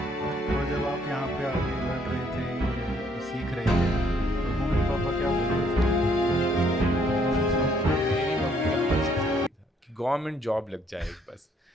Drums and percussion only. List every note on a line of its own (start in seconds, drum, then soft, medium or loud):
0.49 taiko medium
1.54 taiko medium
2.60 taiko medium
3.67 concert bass drum medium
3.67 taiko loud
3.67 crash medium
3.94 taiko low-mid soft
4.72 taiko medium
4.98 taiko low-mid medium
5.76 taiko loud
6.03 taiko low-mid medium
6.81 taiko medium
7.08 taiko low-mid medium
7.86 taiko medium
8.11 taiko low-mid soft
8.90 taiko medium
9.17 taiko low-mid medium